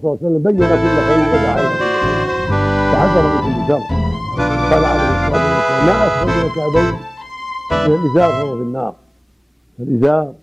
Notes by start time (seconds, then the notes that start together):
0.57 A1 A2 E3 A3 C4 E4 A4 C5 A5
0.61 A4
0.72 B4
0.85 C5
1.09 E5
1.17 G5 A5
1.30 E1 E2 E3 A3 C4 E4 A4 F5
1.54 A1 A2 D3 F#3 A3 C4 D4 F#4 C5 E5 C6
1.80 F#4 D5
2.01 A1 A2 D3 F#3 A3 C4 D4 F#4
2.27 E1 E2 C5
2.36 F1 F2
2.42 F#1 F#2
2.47 G1 G2 D3 G3 B3 D4 G4 B5
2.51 G4 B4
3.19 D2 D3 G3 B3 D4 G4
3.42 A1 A2 C3 E3 A3 C4 E4 A5
3.89 E1 E2 C3 E3 A3 C4 E4 B5
4.12 C6
4.19 G#1
4.25 A1
4.31 A#1
4.35 B1 B2 D3 F3 B3 D4 F4 B4 D6
4.40 F4
4.50 A4
4.62 B4
4.85 D5
4.98 G5
5.07 F1 F2 D3 F3 B3 D4 F4
5.22 F5
5.31 E2 E3 G#3 B3 E4 G#4 B4 E5 B5
5.79 B1 B2 E3 G#3 B3 E4 G#4
6.09 F#1
6.15 G1
6.20 G#1
6.26 A1 C3 E3 A3 C4 E4 A4 C5 C6
6.73 A1 C3 E3 A3 C4 E4 A4 C5 B5
6.97 A5
7.21 C6
7.70 E2 D3 E3 G#3 B3 D4 E4 B4 D5 E5 B5
8.18 A1 A3 C4 E4 A4 E5 C6